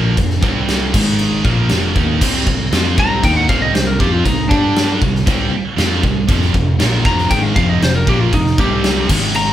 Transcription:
Already playing: A#1 A#2 F3 A#3
0.17 F1 F2 C3, kick, crash
0.30 snare
0.41 C2 C3 G3 C4, kick
0.68 snare, crash
0.93 G#1 G#2 D#3 G#3, kick, crash
1.07 snare
1.19 crash
1.44 A#1 A#2 F3 A#3, kick
1.69 F1 F2 C3 F3, snare, crash
1.95 D#2 D#3 A#3 D#4, kick
2.21 C2 C3 G3 C4, kick, crash
2.34 snare
2.47 C2 C3 G3, kick
2.72 F2 F3 C4 F4, snare, crash
2.97 C2 C3 G3 C4 A#5, kick
3.22 D#2 D#3 A#3 D#4 G5, kick, crash
3.37 F#5
3.48 C2 C3 G3 C4 F5, kick
3.62 D#5
3.74 C2 C3 G3 C5, snare, crash
3.87 A#4
3.99 F2 F3 C4 F4 G4, kick
4.12 F4
4.24 C2 C3 G3 D#4, kick, crash
4.49 G2 G3 D4 G4, kick
4.76 snare, crash
5.01 C2 C3 G3, kick
5.15 snare
5.27 C2 C3 G3 C4, kick, crash
5.52 muted fingered electric bass stroke, muted overdriven electric guitar stroke, muted distorted electric guitar stroke
5.77 F2 F3 C4 F4, snare, crash
6.02 C2 C3 G3, kick
6.28 F1 F2 C3 F3, kick, crash
6.42 snare
6.54 F1 F2 C3, kick
6.79 A#1 A#2 F3 A#3, snare, crash
7.05 F1 F2 C3 F3 A#5, kick
7.18 snare
7.30 G#1 G#2 D#3 G#3 G5, kick, crash
7.43 F5
7.56 F1 F2 C3 F3 F5, kick
7.69 D#5
7.82 F1 F2 C3 C5, snare, crash
7.96 A#4
8.07 A#1 A#2 F3 A#3 G4, kick
8.21 F4
8.33 F1 F2 C3 D#4, kick, crash
8.46 snare
8.58 C2 C3 G3 C4 G4, kick
8.84 snare, crash
9.09 G#1 G#2 D#3 G#3, kick, crash
9.22 snare
9.34 A#5, crash

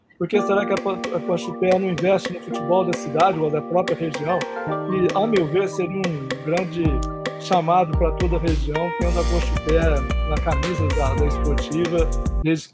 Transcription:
0.34 A#3 F4 G4
0.39 D5
0.77 finger snap, cross-stick
1.04 finger snap, cross-stick
1.72 finger snap, cross-stick
1.98 finger snap, cross-stick
2.25 finger snap, cross-stick
2.51 A#3 F4 G4
2.55 D5
2.93 finger snap, cross-stick
3.20 finger snap, cross-stick
3.88 finger snap, cross-stick
4.14 A#4 G5, finger snap, cross-stick
4.29 C5 A5
4.41 A#4 G5, finger snap, cross-stick
4.56 A4 F5
4.66 D#3 D#4 G4
4.71 D5
5.09 finger snap, cross-stick
5.36 finger snap, cross-stick
6.04 finger snap, cross-stick
6.31 finger snap, cross-stick
6.57 finger snap, cross-stick
6.83 D#3 D#4 G4, kick
6.88 D5
7.26 finger snap, cross-stick
7.53 finger snap, cross-stick
7.92 D#3 D#4 G4 A#4, kick
8.20 finger snap, kick, cross-stick
8.47 kick, snare
8.75 A#4
8.99 A#1 A#3 F4 G4, kick, crash, shaker
9.04 D5
9.28 shaker
9.42 finger snap, cross-stick, shaker
9.56 D5, kick, shaker
9.69 finger snap, cross-stick
9.82 A#1, kick, shaker
9.97 shaker
10.10 A#1 D5, kick, shaker
10.37 finger snap, kick, cross-stick, shaker
10.51 C2 C5, shaker
10.63 finger snap, cross-stick, clap, shaker
10.78 mid tom
10.90 A1 A#4, finger snap, cross-stick, open hi-hat, shaker
11.05 mid tom, shaker
11.15 A#1 A#3 F4 G4, kick, shaker
11.20 C5
11.27 D5
11.44 shaker
11.58 finger snap, cross-stick, shaker
11.72 shaker
11.85 finger snap, cross-stick
11.98 F1, shaker
12.12 shaker
12.26 G1, kick, shaker

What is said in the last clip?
Por que será que a Cochupé não investe no futebol da cidade ou da própria região? E, a meu ver, seria um grande chamado para toda a região, tendo a Cochupé na camisa da, da esportiva, desde